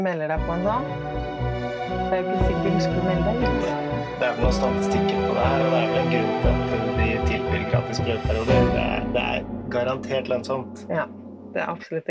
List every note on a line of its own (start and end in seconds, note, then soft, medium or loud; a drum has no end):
0.37 0.45 B1 soft
0.37 1.35 D3 soft
0.37 4.38 B3 medium
0.37 1.35 D4 medium
0.37 4.38 F#4 medium
0.37 0.61 B4 soft
0.37 4.38 B4 soft
0.37 0.61 D5 soft
0.37 4.38 F#5 soft
0.37 4.38 F#5 medium
0.37 taiko medium
0.61 0.71 B1 soft
0.61 0.70 B4 soft
0.61 0.87 C#5 soft
0.87 0.96 B1 soft
0.87 1.11 B4 soft
0.87 0.96 B4 soft
1.12 1.21 B1 soft
1.12 1.38 B4 soft
1.12 1.22 B4 soft
1.12 taiko soft
1.38 1.47 B1 medium
1.38 1.89 B2 medium
1.38 1.90 B3 medium
1.38 1.63 B4 soft
1.38 1.88 D5 medium
1.88 1.98 B1 soft
1.88 2.40 F#3 medium
1.88 2.39 F#4 medium
1.88 1.98 B4 soft
1.88 3.41 C#5 medium
2.39 2.48 B1 medium
2.39 3.41 E3 medium
2.39 3.41 E4 medium
2.39 2.64 B4 medium
2.39 taiko medium
2.65 2.73 B1 soft
2.65 2.74 B4 soft
2.90 2.99 B1 medium
2.90 2.98 B4 soft
3.16 3.24 B1 medium
3.16 3.24 B4 soft
3.40 3.49 B1 medium
3.40 4.17 D3 medium
3.40 4.15 D4 medium
3.40 3.66 B4 medium
3.40 3.64 B4 medium
3.66 3.91 A4 medium
3.90 4.00 B1 medium
3.90 4.16 B4 medium
3.90 3.99 B4 soft
4.16 4.41 D5 medium
4.41 4.49 E2 medium
4.41 5.39 G3 medium
4.41 8.46 B3 medium
4.41 5.38 G4 loud
4.41 8.50 G4 medium
4.41 4.65 B4 medium
4.41 8.46 B4 medium
4.41 4.67 C#5 medium
4.41 8.26 E5 medium
4.41 8.50 E5 medium
4.41 8.26 G5 medium
4.41 taiko medium
4.66 4.75 E2 soft
4.66 4.74 B4 soft
4.66 4.92 B4 medium
4.91 5.00 E2 soft
4.91 5.17 A4 medium
4.91 5.00 B4 soft
5.16 5.25 E2 medium
5.16 5.24 B4 medium
5.16 5.42 B4 medium
5.41 5.50 E2 medium
5.41 6.44 E3 medium
5.41 6.45 E4 medium
5.41 5.66 B4 medium
5.41 5.93 C#5 medium
5.92 6.01 E2 soft
5.92 6.18 B4 medium
5.92 6.01 B4 soft
6.17 6.44 A4 medium
6.43 6.53 E2 medium
6.43 7.95 B2 medium
6.43 7.97 B3 medium
6.43 8.21 G4 medium
6.43 6.68 B4 medium
6.43 taiko medium
6.43 reverse cymbal soft
6.70 6.78 E2 soft
6.70 6.78 B4 soft
6.96 7.04 E2 soft
6.96 7.04 B4 soft
6.96 taiko low medium
7.21 7.29 E2 soft
7.21 7.30 B4 soft
7.21 taiko low soft
7.47 7.55 E2 medium
7.47 7.71 B4 medium
7.73 taiko mid medium
7.98 8.06 E2 soft
7.98 8.06 B4 soft
7.98 taiko low-mid medium
8.25 taiko low medium
8.49 8.79 B1 medium
8.49 8.79 B3 medium
8.49 8.73 B3 loud
8.49 8.79 F#4 medium
8.49 8.78 B4 medium
8.49 8.79 B4 medium
8.49 8.78 D5 medium
8.49 8.80 D5 medium
8.49 8.78 F#5 medium
8.49 taiko low medium
8.49 tam-tam medium
8.49 impact medium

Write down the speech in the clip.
melder deg på en sånn Det er jo ikke sikkert du husker å melde deg ut. Nei, det er vel noen statistikker på det her, og det er vel en grunn til at de tilbyr gratis prøveperioder. Det er, det er garantert lønnsomt. Ja, det er absolutt